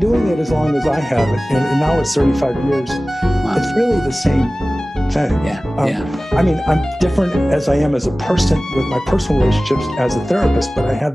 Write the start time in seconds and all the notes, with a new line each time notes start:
0.01 C2
0.05 C#2 D2
0.10 D2 D#2 D#3 F3 A#3 D#4 F4 F#4 F#5
0.14 D#2
0.47 A#1 A#2 F3 A#3 D#4 F4 F#4
0.66 D#5
0.74 F#5
0.82 D#2 D#3 F3 A#3 D#4 F4 F#4 A#5
0.93 G#5
1.01 A#5
1.16 G#1 G#2 F#3 B3 D#4 F#4 G#4 A#5 B5
1.27 A#5
1.37 G#5
1.51 D#1 D#2 F#3 B3 D#4 F#4 G#4 F#5
1.86 G#1 G#2 F#3 B3 D#4 F#4 G#4
2.19 C#2 C#3 F3 B3 C#4 F4 G#4 B4 G#5
2.53 G#1 G#2 F3 B3 C#4 F4 G#4 B4
2.71 C#5
2.87 C#2 C#3 F3 B3 C#4 F4 G#4 B4 G#5
3.08 F#5
3.22 F#1 F#2 F3 F#3 A#3 C#4 F4 F#4 A#4
3.55 C#2 C#3 F3 A#3 C#4 F4 F#4 A#4
3.90 F#1 F#2 F3 F#3 A#3 C#4 F4 F#4 A#4
4.10 F#5
4.25 F#1 F#2 F#3 A3 C#4 A4
4.43 A5
4.60 C#2 C#3 F#3 A3 C#4 A4
4.78 G#5
4.95 F#1 F#2 F#3 A3 C#4 A4 F#5
5.13 F#5
5.29 D2 D3 E3 A3 D4 A4 E5
5.63 A1 A2 E3 A3 D4 A4
5.98 D2 D3 E3 A3 D4 A4
6.16 D#5
6.31 C2 C3 D#3 G#3 C4 G#4
6.49 G5
6.66 C2 C3 D#3 G#3 C4 G#4
6.83 F5
7.00 C2 C3 D#3 G#3 C4 G#4 D#5
7.18 D#5
7.34 C#2 C#3 F#3 B3 C#4 G#4 C#5
7.69 C#2 C#3 F3 B3 C#4 G#4
8.03 G#1 G#2 F3 B3 C#4 G#4
8.21 A5
8.27 D#2 E2
8.34 F#1 F2 F#2 E3 F#3 A3 E4 F#4 A4
8.39 C#4 F#4
8.56 C#6
8.71 C#2 C#3 E3 A3 C#4 E4 F#4 A4
8.91 B5
9.06 F#1 F#2 E3 F#3 A3 C#4 E4 F#4 A4 A5
9.24 G#5
9.28 F1 F#1
9.36 G1 G#1 C4
9.40 G#1 G#2 D#3 G#3 C4 F#4 G#4 A#5
9.58 C6
9.75 D#1 D#2 D#3 G#3 C4 F#4 G#4
9.92 A#5
10.08 G#1 G#2 D#3 G#3 C4 F#4 G#4 G#5
10.26 F5
10.42 C#2 C#3 G#3 B3 C#4 F4 B4
10.61 G#5
10.76 G#1 G#2 C#3 G#3 B3 C#4 F4 B4 F5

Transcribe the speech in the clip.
doing it as long as I have, and, and now it's 35 years, wow. it's really the same thing. Yeah. Um, yeah. I mean, I'm different as I am as a person with my personal relationships as a therapist, but I have